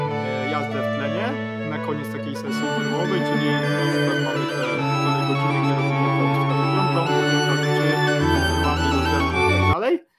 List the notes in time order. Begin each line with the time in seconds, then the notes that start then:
Already playing: A4
0.10 A2 A4 D5 F#5
0.70 D5 E5
1.00 C#5
1.16 B4
1.29 A4 C#5
1.59 C#5
1.75 B4
1.89 A4
2.18 C#5
2.34 B4
2.47 D3 A3 F#4 F#6
2.62 D4 A4
2.77 A3 F#4
2.90 D4 A4
3.05 A3 F#4 A6
3.19 D4 A4
3.34 A3 F#4
3.48 D4 A4
3.63 D4 B4 G6
3.77 E4 D5
3.91 D4 B4
4.06 E4 D5
4.19 D4 B4 F#6
4.34 E4 D5 E6
4.49 D4 B4 G6
4.63 E4 D5 D6
4.76 C#3 C#4 A4 E6
4.91 E4 G4
5.06 C#4 A4
5.20 E4 G4
5.34 C#4 A4 C#6
5.49 E4 G4 D6
5.63 C#4 A4 E6
5.77 E4 G4 D6
5.91 C#4 A4 C#6
6.05 E4 G4
6.20 C#4 A4
6.34 E4 G4
6.48 C#4 A4 E6
6.62 E4 G4
6.76 C#4 A4
6.91 E4 G4
7.06 D3 F#4 A4 F#6
7.20 D4 F#4
7.34 F#4 A4
7.49 D4 F#4
7.63 F#4 A4 A6
7.77 D4 F#4
7.91 F#4 A4
8.05 D4 F#4 F#6
8.20 E2 E4 A4 G6
8.34 C#4 G4
8.48 E4 A4
8.63 C#4 G4 E6
8.77 E4 A4 F#6
8.91 C#4 G4 E6
9.05 E4 A4 G6
9.19 C#4 G4 C#6
9.33 F#2 F#4 A4 D6
9.48 D4 F#4
9.62 F#4 A4 C#6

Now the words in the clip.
y, jazdę w tlenie na koniec takiej sesji interwałowej, czyli na przykład mamy te półtorej godziny, gdzie robimy tą strefę piątą, te 5 razy 3 z przerwami, rozgrzewką i tak dalej.